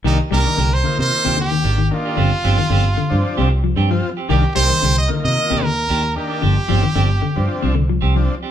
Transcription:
X:1
M:4/4
L:1/16
Q:"Swing 16ths" 1/4=113
K:Cm
V:1 name="Trumpet"
E2 B3 c2 c3 G4 F2- | F8- F2 z6 | G2 c3 e2 e3 B4 G2- | G8- G2 z6 |]
V:2 name="Clean electric guitar"
[E,B,DG] z [E,B,DG] z [E,B,DG] z4 [E,B,DG] z2 [E,B,DG] z2 [B,DG] | [F,CDG] z [F,CDG] z [F,CDG] z4 [F,CDG] z2 [F,CDG] z2 [CG] | [E,B,DG] z [E,B,DG] z [E,DG] z4 [E,DG] z2 [E,B,DG] z2 [B,D] | [F,DG] z [F,CDG] z [F,CDG] z4 [F,CD] z2 [F,CG] z2 [CDG] |]
V:3 name="Transistor combo organ"
[E,B,D] z [E,B,D]2 z2 [E,B,F]4 z4 [E,B,D]2 | z6 z [F,CD]3 z3 [F,CF] z2 | [E,B,D] z [E,B,C]2 z2 [E,B,F]4 z4 [E,B,D]2 | z6 z [F,CD]3 z3 [F,CD] z2 |]
V:4 name="Clean electric guitar" clef=bass
E,2 G, E, D,2 D,2 z C, D, E,2 E,2 z | D,2 z E, D,2 D,2 z C, z F,2 F,2 z | E,2 G, E, D,2 D,2 z C, D, z4 z | D,2 F, E, D,2 D,2 z C, D, F,2 F,2 z |]
V:5 name="Fingered electric bass" clef=bass
C,, z C,, z C,,2 z C, z E,,3 A,,,2 z2 | G,,, z G,,, z G,,,2 z G,, z C,,3 G,,2 z2 | C,, z C,, z C,,2 z C, z E,,3 E,,2 z2 | G,,, z G,,, z G,,,2 z G,, z C,,3 C,,2 z2 |]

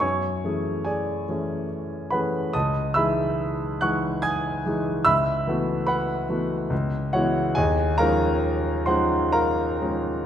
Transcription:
X:1
M:3/4
L:1/8
Q:1/4=71
K:C#m
V:1 name="Grand piano"
[cgc']2 [G=dg]2 z [Bfb] | [dad'] [ebe']2 [fc'f'] [gd'g']2 | [ebe']2 [Bfb]2 z [Fcf] | [K:Ebdor] [Aea] [Bfb]2 [cgc'] [Bfb]2 |]
V:2 name="Grand piano"
F,, [E,A,CG]2 [E,A,CG]2 [E,A,CG] | C,, [E,G,DG]2 [E,G,DG]2 [E,G,DG] | C,, [E,A,B,F]2 [E,A,B,F] C,, [E,G,B,E] | [K:Ebdor] E,, [F,A,DE]2 [F,A,DE]2 [F,A,DE] |]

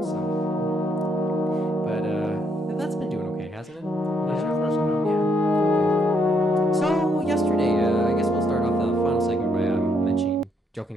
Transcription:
X:1
M:3/4
L:1/16
Q:1/4=54
K:Ebm
V:1 name="French horn"
E8 z4 | E4 A4 G4 | F8- F2 z2 |]
V:2 name="French horn"
B,8- B,2 z2 | z4 E8 | =D2 B,2 A,2 B,2 E2 _D2 |]
V:3 name="French horn" clef=bass
G,8- G,2 z2 | G,2 B,2 A,2 G,6 | A,4 B,4 B,3 z |]
V:4 name="French horn" clef=bass
E,8- E,2 z2 | E,12 | F,,8 G,,3 z |]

